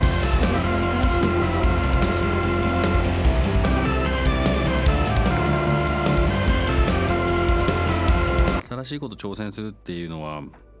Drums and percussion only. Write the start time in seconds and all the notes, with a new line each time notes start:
0.02 kick, crash
0.23 ride
0.33 kick
0.43 snare, ride
0.63 ride
0.83 ride
1.03 kick, ride
1.14 snare
1.23 snare, ride
1.43 ride
1.63 kick, ride
1.83 ride
1.93 kick
2.02 snare, ride
2.22 ride
2.43 ride
2.63 ride
2.84 snare, ride
2.94 kick
3.04 ride
3.24 kick, ride
3.44 ride
3.55 kick
3.65 snare, ride
3.85 ride
4.05 ride
4.25 kick, ride
4.46 snare, ride
4.66 ride
4.86 kick, ride
5.06 ride
5.17 kick
5.26 snare, ride
5.46 ride
5.67 ride
5.87 ride
6.06 snare, ride
6.17 kick
6.27 ride
6.47 kick, crash
6.67 ride
6.78 kick
6.88 snare, ride
7.08 ride
7.28 ride
7.48 kick, ride
7.58 snare
7.68 snare, ride
7.89 ride
8.08 kick, ride
8.28 ride
8.39 kick
8.48 snare, ride